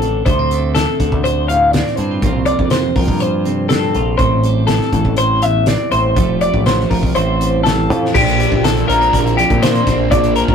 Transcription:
Already playing: clean electric guitar A3 C4 A4
0.02 picked electric bass A1, clean electric guitar D3, closed hi-hat
0.26 picked electric bass D2, clean electric guitar D2 A3 C5, kick, closed hi-hat
0.39 clean electric guitar C4
0.51 clean electric guitar A3, closed hi-hat
0.75 clean electric guitar A4, snare, closed hi-hat
1.00 picked electric bass D2, clean electric guitar D3, kick, closed hi-hat
1.12 picked electric bass D2, kick
1.24 clean electric guitar C5, closed hi-hat
1.48 clean electric guitar A2 F5, closed hi-hat
1.72 clean electric guitar D5, snare, closed hi-hat
1.76 clean electric guitar C4
1.86 snare
1.96 picked electric bass G2, clean electric guitar D4 C5, closed hi-hat
2.11 clean electric guitar F4
2.22 picked electric bass C2, clean electric guitar C3 F3 A#3 C4 F4, kick, closed hi-hat
2.46 clean electric guitar A#3 D5, closed hi-hat
2.59 picked electric bass F2, kick
2.70 clean electric guitar C5, snare, closed hi-hat
2.96 picked electric bass C2, clean electric guitar F3 A#4, kick, open hi-hat
3.08 picked electric bass G2, kick
3.20 clean electric guitar C5, closed hi-hat
3.45 clean electric guitar C3, closed hi-hat
3.69 clean electric guitar C4 A4, snare, closed hi-hat
3.95 picked electric bass A#1, clean electric guitar F4, closed hi-hat
4.18 picked electric bass A1, clean electric guitar A2 C4 C5, kick, closed hi-hat
4.43 clean electric guitar G3, closed hi-hat
4.67 clean electric guitar A4, snare, closed hi-hat
4.81 snare
4.93 picked electric bass A1, clean electric guitar E3, kick, closed hi-hat
5.05 picked electric bass A1, kick
5.17 clean electric guitar C5, closed hi-hat
5.42 clean electric guitar E2 E5, closed hi-hat
5.66 clean electric guitar C4 D5, snare, closed hi-hat
5.92 picked electric bass A1, clean electric guitar E4 C5, closed hi-hat
6.15 picked electric bass F1, clean electric guitar F2 F3 G3 A3 E4, kick, closed hi-hat
6.41 clean electric guitar G3 D5, closed hi-hat
6.54 picked electric bass A1, kick
6.66 clean electric guitar C5, snare, closed hi-hat
6.80 snare
6.89 picked electric bass F1, clean electric guitar F3 A#4, kick, open hi-hat
7.03 picked electric bass C2, kick
7.15 picked electric bass A1, clean electric guitar A2 E3 G3 C4 E4 C5, closed hi-hat
7.40 clean electric guitar G3, closed hi-hat
7.64 clean electric guitar G2 A4, snare, closed hi-hat
7.90 picked electric bass F2, clean electric guitar A2, closed hi-hat
8.05 snare
8.14 picked electric bass A#1, clean electric guitar A#2 G4, overdriven electric guitar A#2 F3 A#3 D4, kick, crash
8.28 closed hi-hat
8.40 clean electric guitar D4, closed hi-hat
8.52 picked electric bass A#1, kick
8.64 clean electric guitar A4, snare, closed hi-hat
8.77 closed hi-hat
8.88 picked electric bass A#1, overdriven electric guitar A#2 F3 A#3 D4, clean electric guitar D3 A3 A#4, closed hi-hat
9.01 clean electric guitar C4, closed hi-hat
9.13 picked electric bass A#1, clean electric guitar D4, kick, closed hi-hat
9.25 clean electric guitar E4, closed hi-hat
9.37 clean electric guitar F2 C4 G4, closed hi-hat
9.50 picked electric bass A#2, kick, closed hi-hat
9.62 overdriven electric guitar A#2 F3 A#3 D4, clean electric guitar D4 C5, snare, closed hi-hat
9.75 closed hi-hat
9.87 picked electric bass A#1, clean electric guitar C4, kick, snare, closed hi-hat
10.10 picked electric bass A#1, overdriven electric guitar A#2 F3 A#3 D4, clean electric guitar A#2 D5, kick, closed hi-hat
10.24 closed hi-hat
10.36 clean electric guitar D4 A#4, closed hi-hat
10.48 picked electric bass G1, kick

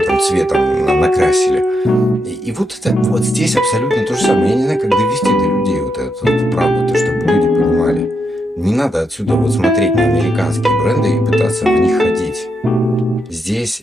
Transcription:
0.09 hollow-body jazz guitar G4
0.55 hollow-body jazz guitar G4
0.88 hollow-body jazz guitar F#4
1.22 hollow-body jazz guitar F#4
1.85 tine electric piano B2 G3 A3 D#4 F#4
2.86 tine electric piano B2 G3 A3 D#4 E4
2.97 tine electric piano F#4
3.57 hollow-body jazz guitar B4
3.91 hollow-body jazz guitar A4
4.13 hollow-body jazz guitar G4
4.21 tine electric piano G3 B3 D4 E4, hollow-body jazz guitar G4
4.92 hollow-body jazz guitar B4
5.22 tine electric piano G3 B3 D4 G4, hollow-body jazz guitar B4
6.24 tine electric piano B2 A3 C#4 D4 F4, hollow-body jazz guitar A4
6.61 hollow-body jazz guitar G4
6.95 hollow-body jazz guitar A4
7.25 tine electric piano E3 B3 C4 C#4 G#4, hollow-body jazz guitar G#4
7.33 tine electric piano D4
7.59 tine electric piano E3 B3 C4 D4 G#4
9.27 tine electric piano A2 B3 C4 E4 G4
9.64 hollow-body jazz guitar E4
9.94 tine electric piano A2 B3 C4 E4 A4, hollow-body jazz guitar F4
10.20 hollow-body jazz guitar G4
10.65 hollow-body jazz guitar B4
10.96 tine electric piano A2 B3 C4 E4 G4
11.33 hollow-body jazz guitar A4
11.63 tine electric piano A3 C4 E4 F#4, hollow-body jazz guitar F#4
12.00 hollow-body jazz guitar A4
12.64 tine electric piano B2 A3 D#4 F#4 G4

